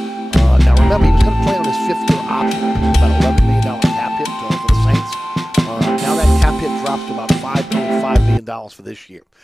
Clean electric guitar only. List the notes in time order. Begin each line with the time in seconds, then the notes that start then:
Already playing: A3 C4 E4 G4
0.75 A3 C4 E4
0.81 G4
2.30 A3 C4 E4
2.35 G4
5.77 A3 C4
5.81 E4 G4
7.71 A3 C4
7.75 E4 G4